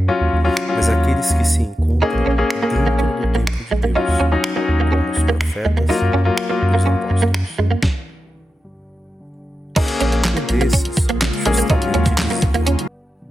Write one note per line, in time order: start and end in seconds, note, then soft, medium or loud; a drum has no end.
0.08 0.36 F#3 medium
0.08 0.36 C#4 medium
0.08 0.36 F4 medium
0.20 0.29 D#2 medium
0.33 0.49 D#2 medium
0.44 0.63 F#3 medium
0.44 0.63 C#4 medium
0.44 0.63 F4 medium
0.57 finger snap loud
0.68 1.43 F#3 medium
0.68 1.43 C#4 medium
0.68 1.44 F4 medium
0.81 1.14 D#2 medium
1.29 1.63 D#2 medium
1.78 2.03 D#2 medium
2.02 2.30 A#3 medium
2.02 2.30 C#4 medium
2.02 2.09 D#4 medium
2.02 2.30 G#4 medium
2.14 2.22 A#1 medium
2.26 2.43 A#1 medium
2.26 2.33 C#4 medium
2.38 2.57 A#3 medium
2.38 2.57 C#4 medium
2.38 2.57 G#4 medium
2.38 muted clean electric guitar stroke soft
2.50 finger snap medium
2.62 3.37 A#3 medium
2.62 2.70 A#3 medium
2.62 3.37 C#4 medium
2.62 3.37 G#4 medium
2.75 3.08 A#1 loud
2.75 muted clean electric guitar stroke soft
2.87 2.94 A#3 medium
2.99 3.06 C#4 medium
3.23 3.56 A#1 medium
3.23 muted clean electric guitar stroke soft
3.35 3.42 A#3 medium
3.47 finger snap loud
3.47 muted clean electric guitar stroke soft
3.71 3.96 A#1 medium
3.71 3.79 G#3 medium
3.83 3.91 A#3 medium
3.95 4.23 F#3 medium
3.95 4.24 C#4 medium
3.95 4.03 D#4 medium
3.95 4.24 F4 medium
4.08 4.16 D#2 medium
4.20 4.36 D#2 medium
4.20 4.27 C#4 medium
4.32 4.50 F#3 medium
4.32 4.50 C#4 medium
4.32 4.51 D#4 medium
4.32 muted clean electric guitar stroke soft
4.44 finger snap loud
4.56 5.31 F#3 medium
4.56 4.63 A#3 medium
4.56 5.31 C#4 medium
4.56 5.31 D#4 medium
4.68 5.01 D#2 loud
4.68 muted clean electric guitar stroke soft
4.80 4.87 A#3 medium
4.92 4.99 C#4 medium
5.16 5.50 D#2 medium
5.16 muted clean electric guitar stroke soft
5.28 5.36 A#3 medium
5.41 finger snap loud
5.41 muted clean electric guitar stroke soft
5.65 5.90 D#2 medium
5.65 5.72 G#3 medium
5.77 5.84 A#3 medium
5.89 6.17 F#3 medium
5.89 6.17 A#3 medium
5.89 5.96 D#4 medium
5.89 6.17 F4 medium
6.01 6.10 F#2 medium
6.13 6.30 F#2 medium
6.13 6.21 C#4 medium
6.25 6.44 F#3 medium
6.25 6.44 A#3 medium
6.25 6.44 F4 medium
6.25 muted clean electric guitar stroke soft
6.38 finger snap loud
6.49 7.24 F#3 medium
6.49 6.57 A#3 medium
6.49 7.24 A#3 medium
6.49 7.24 F4 medium
6.62 6.95 F#2 loud
6.62 muted clean electric guitar stroke soft
6.74 6.81 A#3 medium
6.86 6.93 C#4 medium
7.10 7.43 F#2 medium
7.10 muted clean electric guitar stroke soft
7.22 7.30 A#3 medium
7.34 finger snap loud
7.34 muted clean electric guitar stroke soft
7.58 7.75 F#2 medium
7.58 7.66 G#3 medium
7.71 7.78 A#3 medium
7.83 kick loud
7.83 snare medium
9.76 12.88 C#3 medium
9.76 11.68 G#3 medium
9.76 10.51 A#3 medium
9.76 11.68 A#3 medium
9.76 10.51 C#4 medium
9.76 9.84 D#4 medium
9.76 11.68 F4 medium
9.76 10.51 G#4 medium
9.76 kick loud
9.76 closed hi-hat medium
9.76 crash medium
9.88 closed hi-hat medium
10.00 10.34 A#1 loud
10.00 10.08 C#4 medium
10.00 closed hi-hat medium
10.12 muted clean electric guitar stroke soft
10.12 closed hi-hat soft
10.25 snare medium
10.25 clap loud
10.25 closed hi-hat medium
10.37 10.44 A#3 medium
10.37 closed hi-hat medium
10.49 10.82 A#1 loud
10.49 muted clean electric guitar stroke soft
10.49 closed hi-hat medium
10.61 10.68 A#3 medium
10.61 closed hi-hat soft
10.73 10.80 C#4 medium
10.73 kick loud
10.73 closed hi-hat medium
10.85 closed hi-hat medium
10.97 11.30 A#1 medium
10.97 muted clean electric guitar stroke soft
10.97 kick medium
10.97 closed hi-hat medium
11.09 11.17 A#3 medium
11.09 closed hi-hat medium
11.21 muted clean electric guitar stroke soft
11.21 snare medium
11.21 clap loud
11.21 closed hi-hat medium
11.33 closed hi-hat medium
11.45 11.62 A#1 medium
11.45 11.53 G#3 medium
11.45 11.64 A#3 medium
11.45 11.64 C#4 medium
11.45 11.64 G#4 medium
11.45 closed hi-hat medium
11.57 11.65 A#3 medium
11.57 closed hi-hat medium
11.69 12.44 F#3 medium
11.69 12.88 F#3 medium
11.69 12.44 C#4 medium
11.69 12.88 D#4 medium
11.69 11.77 D#4 medium
11.69 12.88 F4 medium
11.69 12.45 F4 medium
11.69 kick loud
11.69 closed hi-hat medium
11.82 closed hi-hat medium
11.94 12.27 D#2 loud
11.94 12.01 C#4 medium
11.94 closed hi-hat medium
12.06 muted clean electric guitar stroke soft
12.06 kick medium
12.06 closed hi-hat soft
12.18 snare medium
12.18 clap loud
12.18 closed hi-hat medium
12.30 12.38 A#3 medium
12.30 closed hi-hat medium
12.42 12.76 D#2 loud
12.42 muted clean electric guitar stroke soft
12.42 kick medium
12.42 closed hi-hat medium
12.54 12.62 A#3 medium
12.54 closed hi-hat medium
12.66 12.74 C#4 medium
12.66 closed hi-hat medium
12.79 closed hi-hat medium